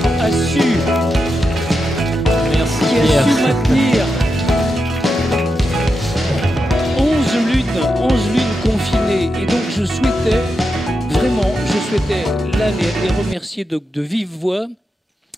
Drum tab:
CC |----------------|----------------|----------------|x---------------|
HH |xxxx-xxxxxxx-xxx|xxxx-xxxxxxx-xxx|xxxx-xxxxxxx----|-xxx-xxxxxxx-xxx|
TB |----x-------x---|----x-------x---|----x-----------|----------------|
SD |----o-------o---|----o-------o---|----o-------o---|----o-------o---|
T1 |----------------|----------------|-------------o--|----------------|
T2 |----------------|----------------|--------------o-|----------------|
FT |----------------|----------------|---------------o|----------------|
BD |o-------o-o-----|o-o---o---o---o-|o-------o-o-----|o-o---o---o---o-|

CC |----------------|----------------|
HH |xxxx-xxxxxxx-xxx|xxxx-xxxxxxx-xxx|
TB |----------------|----------------|
SD |----o-------o---|----o-------o---|
T1 |----------------|----------------|
T2 |----------------|----------------|
FT |----------------|----------------|
BD |o-------o-o-----|o-o---o---o---o-|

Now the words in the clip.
a su, Merci qui a su maintenir 11 lunes, 11 lunes confinées. Et donc je souhaitais, vraiment, je souhaitais là les, remercier de, de vive voix.